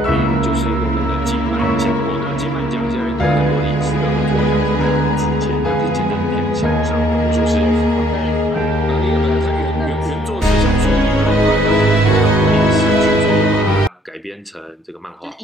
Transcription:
0.04 3.17 C#2 medium
0.04 3.17 C#3 medium
0.04 3.17 A#3 medium
0.04 0.36 A#3 medium
0.04 3.17 E4 medium
0.04 0.36 E4 medium
0.04 3.17 A#4 medium
0.04 1.58 E5 medium
0.04 0.35 E5 medium
0.04 1.58 C#6 medium
0.04 1.58 E6 medium
0.04 1.63 E6 medium
0.08 1.60 C#2 medium
0.27 0.58 A#4 medium
0.46 0.77 E4 medium
0.66 0.97 A#4 medium
0.85 1.16 E4 medium
1.06 1.37 A#3 medium
1.26 1.56 A#4 medium
1.45 1.75 E4 medium
1.59 3.17 C#2 medium
1.59 2.76 C#5 medium
1.59 1.91 E5 medium
1.59 2.76 A#5 medium
1.59 2.75 C#6 medium
1.59 2.80 C#6 medium
1.63 1.91 A#3 medium
1.63 1.92 E4 medium
1.82 2.13 A#4 medium
2.02 2.33 E4 medium
2.19 2.52 A#4 medium
2.40 2.73 E4 medium
2.60 2.93 A#3 medium
2.80 3.13 A#4 medium
3.01 3.21 E4 medium
3.19 4.77 D2 medium
3.19 5.62 D2 medium
3.19 5.62 D3 medium
3.19 5.62 G#3 medium
3.19 5.62 B3 medium
3.19 3.49 B3 medium
3.19 4.37 F4 medium
3.19 5.61 G#4 medium
3.19 5.62 G#4 medium
3.19 5.62 B4 medium
3.19 4.36 D5 medium
3.19 4.36 F5 medium
3.19 3.50 G#5 medium
3.39 3.71 B4 medium
3.60 3.92 G#4 medium
3.81 4.12 B3 medium
4.01 4.32 B4 medium
4.19 4.52 G#4 medium
4.38 4.73 B3 soft
4.38 4.59 B4 medium
4.38 4.80 B5 medium
4.38 4.77 B5 medium
4.61 4.94 B4 medium
4.79 5.13 D3 medium
4.79 5.12 B3 medium
4.79 5.63 A#4 medium
4.79 5.66 A#5 medium
4.79 5.62 A#5 medium
4.83 5.13 G#5 medium
5.00 5.35 B4 medium
5.20 5.56 G#4 medium
5.42 5.79 B3 medium
5.64 6.63 F2 soft
5.64 6.63 F3 medium
5.64 6.61 G#3 medium
5.64 6.61 B3 medium
5.64 5.89 G#4 medium
5.64 6.61 G#4 medium
5.64 6.61 G#4 soft
5.64 6.61 B4 medium
5.64 6.03 B4 medium
5.64 6.59 F5 medium
5.64 6.62 G#5 medium
5.64 6.59 G#5 medium
5.90 6.28 G#4 medium
6.12 6.52 B3 medium
6.36 6.63 B4 soft
6.62 8.52 D#2 medium
6.62 8.53 D#2 medium
6.62 8.53 D#3 medium
6.62 8.55 A#3 medium
6.62 7.03 A#3 soft
6.62 8.55 A#3 medium
6.62 9.94 D#4 soft
6.62 8.53 G#4 medium
6.62 8.52 A#4 medium
6.62 6.86 A#4 soft
6.62 9.93 D#5 medium
6.62 9.94 D#5 medium
6.62 7.04 G#5 medium
6.88 7.29 A#4 medium
7.13 7.53 G#4 soft
7.38 7.77 A#4 soft
7.63 8.01 G#4 soft
7.86 8.24 A#3 soft
8.09 8.47 A#4 soft
8.32 8.56 G#4 medium
8.56 10.38 D#2 medium
8.56 10.18 D#2 medium
8.56 10.18 D#3 medium
8.56 8.92 A#3 medium
8.56 10.18 A#3 medium
8.56 10.05 A#3 soft
8.56 10.21 G4 medium
8.56 10.08 G4 medium
8.56 10.18 A#4 medium
8.56 8.92 G5 medium
8.78 9.17 A#4 medium
9.02 9.40 G4 medium
9.26 9.64 A#4 soft
9.50 9.88 G4 medium
9.75 10.12 A#3 soft
9.98 10.34 A#4 soft
10.22 10.43 G4 soft
10.41 13.63 G#1 medium
10.41 10.83 G#2 medium
10.41 13.63 G#2 medium
10.41 13.64 D#3 medium
10.41 10.62 D#4 medium
10.41 10.62 G#4 medium
10.41 11.22 G#4 medium
10.41 13.64 G#4 medium
10.41 13.87 B4 medium
10.41 10.61 D#5 medium
10.41 concert bass drum medium
10.41 crash medium
10.62 10.83 B3 medium
10.62 10.85 B3 medium
10.62 10.84 D#4 medium
10.62 10.85 B4 medium
10.84 11.22 G#3 medium
10.84 11.26 C#4 medium
10.84 11.21 D#4 medium
10.84 11.25 E4 medium
10.84 11.22 B4 medium
10.84 11.26 C#5 medium
11.25 11.62 G#3 medium
11.25 11.62 D#4 medium
11.25 11.66 D#4 medium
11.25 11.67 D#4 medium
11.25 11.65 G#4 medium
11.25 11.62 B4 medium
11.25 12.10 B4 medium
11.25 11.67 D#5 medium
11.65 12.01 G#3 medium
11.65 12.02 D#4 medium
11.65 12.06 E4 medium
11.65 12.07 E4 medium
11.65 12.05 G#4 medium
11.65 12.02 B4 medium
11.65 12.07 E5 medium
12.05 12.46 D#2 medium
12.05 12.26 F#4 medium
12.05 12.26 F#4 loud
12.05 12.26 A#4 medium
12.05 12.91 C#5 medium
12.05 12.26 F#5 loud
12.25 12.45 D#4 medium
12.25 12.46 D#4 medium
12.25 12.46 F#4 medium
12.25 12.47 D#5 medium
12.46 12.83 G#3 medium
12.46 12.83 D#4 medium
12.46 13.27 E4 medium
12.46 13.28 G#4 medium
12.46 12.83 B4 medium
12.46 13.27 E5 loud
12.87 13.23 G#3 medium
12.87 13.23 D#4 medium
12.87 13.24 B4 medium
12.87 13.68 B4 medium
13.27 13.63 G#3 medium
13.27 13.67 D#4 medium
13.27 13.63 D#4 medium
13.27 13.67 F#4 medium
13.27 13.63 B4 medium
13.27 13.67 D#5 medium
13.65 13.87 G1 medium
13.65 13.87 G2 medium
13.65 13.87 D#3 medium
13.65 13.87 G4 medium
13.65 13.87 G4 loud
13.65 13.87 G4 medium
13.65 13.87 A#4 medium
13.65 13.87 G5 loud

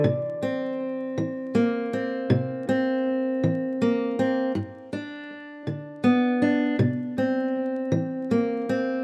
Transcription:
0.00 9.03 D5 loud
0.04 0.72 C3 medium
0.42 1.92 C4 soft
1.18 1.85 E3 medium
1.55 3.80 A#3 soft
1.93 2.67 C4 soft
2.30 2.97 C3 medium
2.69 4.18 C4 medium
3.44 4.10 E3 medium
3.82 4.51 A#3 soft
4.19 4.51 C4 soft
4.55 5.23 G2 medium
4.93 6.41 D4 soft
5.67 6.35 D3 medium
6.04 6.75 B3 soft
6.42 6.75 D4 soft
6.79 7.47 C3 medium
7.18 8.68 C4 soft
7.92 8.61 E3 medium
8.31 9.03 A#3 soft
8.69 9.03 C4 soft

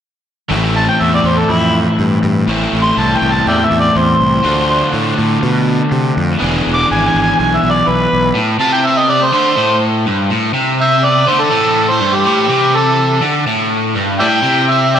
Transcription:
0.49 0.88 A1 medium
0.49 2.46 A2 medium
0.49 2.46 E3 medium
0.49 2.49 A3 medium
0.49 2.49 C4 medium
0.49 2.47 E4 medium
0.76 0.87 A5 medium
0.89 1.03 G5 medium
1.01 1.19 E2 medium
1.01 1.13 E5 medium
1.15 1.28 D5 medium
1.24 1.43 E2 medium
1.24 1.40 C5 medium
1.39 1.52 A4 medium
1.49 1.86 F2 medium
1.49 1.74 E4 medium
1.99 2.17 G2 medium
2.23 2.42 G2 medium
2.47 2.66 A1 medium
2.47 4.43 A2 medium
2.47 4.42 E3 medium
2.47 4.42 A3 medium
2.47 4.44 C4 medium
2.47 4.44 E4 medium
2.73 2.91 A1 medium
2.83 3.01 C6 medium
2.97 3.16 C2 medium
2.97 3.18 A5 medium
3.16 3.34 G5 medium
3.22 3.40 C2 medium
3.32 3.47 A5 medium
3.46 3.65 E2 medium
3.46 3.57 D5 medium
3.46 3.57 E5 medium
3.46 3.67 G5 medium
3.65 3.80 E5 medium
3.71 3.89 E2 medium
3.80 3.99 D5 medium
3.96 4.14 E2 medium
3.96 4.92 C5 medium
4.21 4.39 C2 medium
4.43 4.81 D2 medium
4.43 6.38 D3 medium
4.43 6.39 A3 medium
4.43 6.40 D4 medium
4.43 6.40 F4 medium
4.93 5.12 A2 medium
5.18 5.37 A2 medium
5.43 5.79 B2 medium
5.92 6.10 C3 medium
6.17 6.35 F2 medium
6.39 6.60 E1 medium
6.39 8.34 E3 medium
6.39 8.34 B3 medium
6.39 8.35 D4 medium
6.39 8.36 G#4 medium
6.67 6.85 E1 medium
6.75 6.90 D6 medium
6.91 7.09 G#1 medium
6.91 7.06 G#5 medium
7.07 7.22 G#5 medium
7.14 7.33 G#1 medium
7.22 7.38 G#5 medium
7.39 7.58 B1 medium
7.39 7.58 G#5 medium
7.56 7.73 E5 medium
7.63 7.81 B1 medium
7.71 7.89 D5 medium
7.88 8.06 B1 medium
7.88 8.35 B4 medium
8.13 8.31 B1 medium
8.35 8.59 A2 medium
8.59 9.32 C3 medium
8.59 8.72 F4 medium
8.59 8.72 A5 medium
8.73 8.85 E4 medium
8.73 8.86 G5 medium
8.85 8.99 C4 medium
8.85 8.99 E5 medium
8.98 9.09 B3 medium
8.98 9.12 D#5 medium
9.10 9.20 B3 medium
9.10 9.25 D5 medium
9.20 9.31 A3 medium
9.20 9.33 C5 medium
9.33 9.57 D3 medium
9.33 9.78 A3 medium
9.33 9.81 C5 loud
9.57 10.05 A2 loud
10.06 10.30 G2 medium
10.31 10.53 A2 medium
10.54 11.27 C3 medium
10.81 11.04 C4 medium
10.81 11.06 E5 medium
11.04 11.31 B3 medium
11.04 11.29 D5 medium
11.28 11.50 D3 medium
11.28 11.42 A3 medium
11.28 11.42 C5 medium
11.40 11.91 E3 medium
11.40 11.90 A4 medium
11.51 11.99 A2 loud
11.89 12.15 A3 medium
11.89 12.16 C5 medium
12.00 12.24 G2 medium
12.15 12.75 E3 medium
12.15 12.77 G4 medium
12.25 12.49 A2 medium
12.49 13.21 C3 medium
12.75 13.24 E3 medium
12.75 13.22 A4 medium
13.22 13.46 D3 medium
13.47 13.95 A2 medium
13.95 14.19 G2 medium
14.20 14.43 A2 medium
14.20 14.65 E4 medium
14.20 14.26 D5 medium
14.20 14.26 E5 medium
14.20 14.72 G5 medium
14.43 14.99 C3 medium
14.70 14.94 C4 medium
14.70 14.93 E5 medium
14.95 14.99 E4 medium
14.95 14.99 D5 medium
14.95 14.99 E5 medium
14.95 14.99 G5 medium

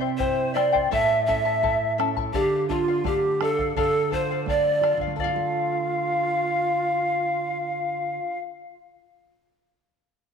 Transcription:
0.00 0.87 C3 medium
0.00 0.19 C4 soft
0.00 0.18 E4 soft
0.00 0.18 C5 soft
0.00 0.19 G5 soft
0.18 0.54 E4 medium
0.18 0.55 E4 soft
0.18 0.56 C5 medium
0.18 0.57 C5 medium
0.18 0.54 C5 medium
0.18 0.53 E5 medium
0.18 0.55 G5 medium
0.18 bombo low medium
0.54 0.90 C4 medium
0.54 0.72 E4 medium
0.54 0.72 C5 medium
0.54 0.90 D5 medium
0.54 0.91 D5 medium
0.54 0.72 E5 medium
0.54 0.71 G5 medium
0.54 bombo rim soft
0.72 0.91 E4 soft
0.72 0.91 C5 soft
0.72 0.91 G5 medium
0.72 bombo low medium
0.91 2.30 A2 medium
0.91 1.27 E4 medium
0.91 1.27 A4 medium
0.91 1.27 C#5 medium
0.91 1.26 E5 medium
0.91 1.25 E5 loud
0.91 0.97 F5 medium
0.91 1.27 A5 medium
0.91 bombo low medium
0.96 1.25 E5 medium
1.26 1.62 C#4 soft
1.26 1.45 E4 medium
1.26 1.45 A4 medium
1.26 1.94 E5 medium
1.26 1.45 E5 medium
1.26 1.95 E5 medium
1.26 1.44 A5 medium
1.26 bombo low medium
1.45 1.62 E4 soft
1.45 1.62 A4 soft
1.45 1.62 A5 soft
1.63 1.97 E4 soft
1.63 1.98 E4 medium
1.63 1.98 A4 medium
1.63 1.97 E5 medium
1.63 1.98 A5 medium
1.63 bombo low medium
1.98 2.33 C#4 soft
1.98 2.16 E4 medium
1.98 2.16 A4 medium
1.98 2.16 E5 medium
1.98 2.15 A5 medium
1.98 bombo rim soft
2.16 2.34 E4 soft
2.16 2.33 A4 soft
2.16 2.34 A5 medium
2.16 bombo low medium
2.34 3.73 D3 medium
2.34 2.67 G4 medium
2.34 2.40 A4 medium
2.34 2.68 A4 medium
2.34 2.70 D5 medium
2.34 2.70 F5 medium
2.34 bombo low medium
2.39 2.67 G4 medium
2.69 3.04 D4 soft
2.69 3.07 F4 medium
2.69 2.87 A4 medium
2.69 2.88 D5 medium
2.69 2.87 F5 medium
2.69 bombo low medium
2.88 3.04 D5 soft
2.88 3.05 F5 medium
3.04 3.39 A3 medium
3.04 3.43 G4 medium
3.04 3.44 G4 medium
3.04 3.40 A4 medium
3.04 3.41 D5 medium
3.04 3.41 F5 medium
3.04 bombo low medium
3.41 3.76 D4 medium
3.41 3.59 A4 medium
3.41 3.77 A4 medium
3.41 3.59 D5 medium
3.41 3.57 F5 medium
3.41 bombo rim medium
3.59 3.76 D5 soft
3.59 3.76 F5 soft
3.59 bombo low medium
3.76 4.96 D3 medium
3.76 4.10 A4 medium
3.76 4.11 D5 medium
3.76 4.11 F5 medium
3.76 bombo low medium
4.11 4.47 F4 soft
4.11 4.29 A4 medium
4.11 4.46 C5 medium
4.11 4.30 D5 medium
4.11 4.30 F5 medium
4.11 bombo low medium
4.31 4.48 D5 soft
4.31 4.48 F5 soft
4.46 4.81 A3 soft
4.46 4.82 A4 medium
4.46 4.97 D5 medium
4.46 4.83 D5 medium
4.46 4.98 D5 medium
4.46 bombo low medium
4.50 4.83 F5 medium
4.81 5.17 F4 soft
4.81 5.01 A4 soft
4.81 5.01 D5 medium
4.81 5.00 F5 medium
4.81 bombo rim soft
4.97 8.18 D3 medium
4.97 bombo low medium
5.01 5.19 D5 soft
5.01 5.19 F5 medium
5.07 8.28 A3 soft
5.16 8.38 D4 soft
5.16 8.39 F4 medium
5.16 8.66 A4 medium
5.16 8.70 D5 medium
5.16 8.40 F5 medium
5.16 bombo low medium
5.24 5.35 F4 soft
5.24 8.74 F5 medium
5.36 8.57 A4 medium

